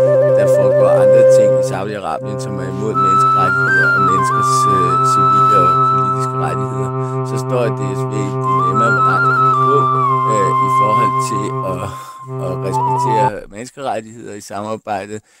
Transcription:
0.00 2.00 C3 medium
0.07 0.16 D5 medium
0.15 0.24 C5 medium
0.22 0.31 D5 medium
0.29 0.41 C5 medium
0.39 0.48 D5 medium
0.47 0.56 C5 medium
0.54 0.64 D5 medium
0.63 0.73 C5 medium
0.72 0.82 D5 medium
0.80 0.90 C5 medium
0.88 0.99 D5 medium
0.97 1.66 C5 medium
2.17 12.04 C3 medium
2.95 3.49 E6 medium
3.48 3.69 F6 medium
3.68 3.85 G6 medium
3.84 4.00 F6 medium
3.98 4.10 E6 medium
4.09 4.20 D6 medium
4.18 4.33 C6 medium
4.31 4.91 D6 medium
4.90 6.65 E6 medium
8.44 8.61 C6 medium
8.60 8.73 D6 medium
8.74 8.88 E6 medium
8.87 8.99 F6 medium
8.98 9.11 E6 medium
9.10 9.19 E6 medium
9.10 9.14 F6 medium
9.17 9.26 F6 medium
9.25 9.32 E6 medium
9.31 9.38 F6 medium
9.37 9.55 E6 medium
9.54 9.97 D6 medium
9.96 11.73 C6 medium
12.21 13.28 C3 medium
12.73 12.82 A5 medium
12.81 12.89 B5 medium
12.88 12.98 A5 medium
12.97 13.09 B5 medium
13.07 13.28 A5 medium

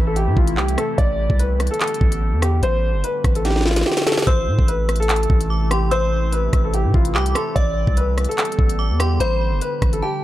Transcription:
0.00 0.29 A1 loud
0.00 0.95 C3 medium
0.00 0.95 E3 medium
0.00 0.95 A3 medium
0.00 0.95 E4 medium
0.07 0.15 A4 medium
0.16 0.34 G4 medium
0.16 closed hi-hat medium
0.27 0.36 A2 loud
0.36 0.59 A1 loud
0.36 0.54 F4 medium
0.36 kick medium
0.47 closed hi-hat medium
0.57 0.77 C2 loud
0.57 0.75 G4 medium
0.57 clap loud
0.68 closed hi-hat medium
0.78 0.96 A4 medium
0.78 cross-stick loud
0.78 closed hi-hat medium
0.98 1.29 A1 loud
0.98 4.24 D3 medium
0.98 2.61 G3 medium
0.98 2.61 B3 medium
0.98 2.61 G4 medium
0.98 1.37 D5 loud
0.98 kick loud
0.98 closed hi-hat medium
1.30 1.69 C2 loud
1.30 kick medium
1.39 1.69 B4 medium
1.39 closed hi-hat medium
1.60 cross-stick medium
1.60 closed hi-hat medium
1.67 1.79 A4 medium
1.67 closed hi-hat medium
1.74 closed hi-hat medium
1.80 2.39 A4 medium
1.80 clap loud
1.80 closed hi-hat medium
1.87 closed hi-hat medium
1.94 closed hi-hat medium
2.01 2.34 A1 loud
2.01 kick medium
2.12 closed hi-hat medium
2.32 2.61 E2 loud
2.42 2.60 G4 medium
2.42 cross-stick loud
2.42 closed hi-hat loud
2.63 2.96 A1 loud
2.63 4.25 F3 medium
2.63 4.26 A3 medium
2.63 4.25 F4 medium
2.63 3.02 C5 loud
2.63 closed hi-hat medium
2.94 3.03 G1 loud
3.04 3.34 B4 medium
3.04 closed hi-hat medium
3.24 3.84 A1 loud
3.24 kick medium
3.24 cross-stick medium
3.24 closed hi-hat medium
3.35 3.44 A4 medium
3.35 closed hi-hat medium
3.45 3.63 G4 medium
3.45 snare medium
3.45 closed hi-hat medium
3.50 snare medium
3.56 snare medium
3.61 snare medium
3.66 3.83 F4 medium
3.66 snare medium
3.71 snare medium
3.76 snare medium
3.76 closed hi-hat medium
3.81 snare medium
3.86 4.04 G4 medium
3.86 snare medium
3.92 snare medium
3.97 snare loud
3.97 closed hi-hat medium
4.02 snare medium
4.07 4.24 A4 medium
4.07 snare loud
4.07 closed hi-hat medium
4.12 snare loud
4.18 snare loud
4.22 snare loud
4.27 4.49 A1 loud
4.27 7.53 C3 medium
4.27 7.53 E3 medium
4.27 7.53 A3 medium
4.27 7.53 E4 medium
4.27 4.66 C5 loud
4.27 5.46 E6 loud
4.27 kick loud
4.27 closed hi-hat medium
4.48 4.58 A2 loud
4.59 5.27 A1 loud
4.59 kick medium
4.68 4.98 B4 medium
4.68 closed hi-hat medium
4.89 cross-stick medium
4.89 closed hi-hat medium
4.96 closed hi-hat medium
5.00 5.08 A4 medium
5.00 closed hi-hat medium
5.09 5.67 A4 medium
5.09 clap loud
5.09 closed hi-hat medium
5.16 closed hi-hat medium
5.23 closed hi-hat medium
5.30 6.49 A1 loud
5.30 kick medium
5.41 closed hi-hat medium
5.50 5.70 D6 medium
5.71 5.89 G4 medium
5.71 5.91 C6 medium
5.71 cross-stick loud
5.71 closed hi-hat loud
5.91 6.30 C5 loud
5.91 7.11 E6 loud
5.91 closed hi-hat medium
6.33 6.62 B4 medium
6.33 closed hi-hat medium
6.53 6.86 A1 loud
6.53 kick medium
6.53 cross-stick medium
6.53 closed hi-hat medium
6.64 6.73 A4 medium
6.74 6.92 G4 medium
6.74 closed hi-hat medium
6.85 6.94 A2 loud
6.94 7.16 A1 loud
6.94 7.12 F4 medium
6.94 kick medium
7.05 closed hi-hat medium
7.15 7.34 C2 loud
7.15 7.33 G4 medium
7.15 7.34 D6 medium
7.15 clap loud
7.26 closed hi-hat medium
7.35 7.53 A4 medium
7.35 7.55 C6 medium
7.35 cross-stick loud
7.35 closed hi-hat medium
7.56 7.86 A1 loud
7.56 10.23 D3 medium
7.56 9.19 G3 medium
7.56 9.19 B3 medium
7.56 9.19 G4 medium
7.56 7.94 D5 loud
7.56 8.75 E6 loud
7.56 kick loud
7.56 closed hi-hat medium
7.87 8.27 C2 loud
7.87 kick medium
7.97 8.27 B4 medium
7.97 closed hi-hat medium
8.18 cross-stick medium
8.18 closed hi-hat medium
8.25 closed hi-hat medium
8.29 8.37 A4 medium
8.29 closed hi-hat medium
8.38 8.96 A4 medium
8.38 clap loud
8.38 closed hi-hat medium
8.45 closed hi-hat medium
8.52 closed hi-hat medium
8.59 8.92 A1 loud
8.59 kick medium
8.69 closed hi-hat medium
8.79 8.99 D6 medium
8.90 9.19 E2 loud
9.00 9.17 G4 medium
9.00 9.19 C6 medium
9.00 cross-stick loud
9.00 closed hi-hat loud
9.20 9.53 A1 loud
9.20 10.23 F3 medium
9.20 10.23 A3 medium
9.20 10.23 F4 medium
9.20 9.59 C5 loud
9.20 9.98 B5 loud
9.20 closed hi-hat medium
9.52 9.61 G1 loud
9.61 9.91 B4 medium
9.61 closed hi-hat medium
9.82 10.02 A1 loud
9.82 kick medium
9.82 cross-stick medium
9.82 closed hi-hat medium
9.93 10.01 A4 medium
9.93 closed hi-hat medium
10.02 10.20 G4 medium
10.02 10.23 A5 medium

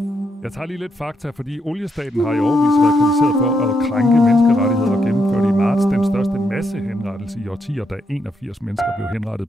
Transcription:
0.00 0.23 G3 medium
0.00 5.29 G5 soft
2.15 2.25 F4 medium
2.24 3.36 D4 medium
3.35 3.90 C4 medium
3.90 4.56 A#3 medium
4.55 4.88 C4 medium
4.87 7.33 G3 medium
8.79 9.13 F5 soft

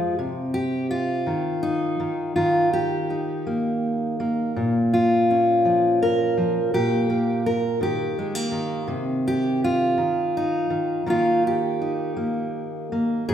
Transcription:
0.00 0.17 F2 medium
0.00 0.14 F3 medium
0.00 0.18 G#3 soft
0.00 0.17 F4 medium
0.19 1.27 C3 medium
0.54 0.90 G4 medium
0.91 2.35 F4 medium
1.27 1.99 D#3 medium
1.63 2.36 D#4 medium
2.00 2.36 D#3 medium
2.36 4.56 D#3 medium
2.36 2.73 F4 medium
2.73 4.56 G4 medium
3.10 4.52 D#4 soft
3.47 4.19 A#3 soft
4.20 7.09 A#3 medium
4.56 6.73 A#2 medium
4.94 6.02 F4 medium
5.30 6.71 C#4 soft
5.65 6.36 F3 medium
6.03 6.74 A#4 medium
6.37 6.70 F3 medium
6.74 7.82 A#2 medium
6.74 7.46 G4 medium
7.10 8.18 A#3 soft
7.46 7.82 A#4 medium
7.81 8.50 D#3 medium
7.81 8.91 G4 medium
8.19 8.35 G#3 soft
8.35 8.90 A#3 soft
8.52 9.97 D#3 medium
8.88 9.98 C3 medium
9.28 9.63 G4 medium
9.64 11.09 F4 medium
9.98 10.69 D#3 medium
10.37 11.07 D#4 medium
10.70 11.05 D#3 medium
11.06 13.34 D#3 medium
11.06 12.15 A#3 soft
11.06 11.80 D#4 soft
11.06 11.46 F4 medium
11.47 13.28 G4 medium
11.82 13.25 D#4 soft
12.17 12.91 A#3 medium
12.92 13.25 A#3 medium
13.29 13.34 G#2 medium
13.29 13.34 G#4 medium

